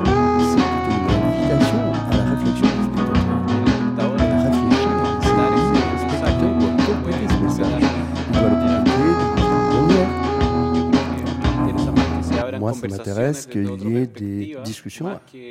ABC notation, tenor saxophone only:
X:1
M:4/4
L:1/8
Q:"Swing" 1/4=116
K:Emix
V:1 name="Tenor saxophone"
G2 F2 E3 ^D- | ^D3 z4 z | E F G2 G2 F E- | E2 z6 |
E2 G2 G2 F G- | G2 z6 |]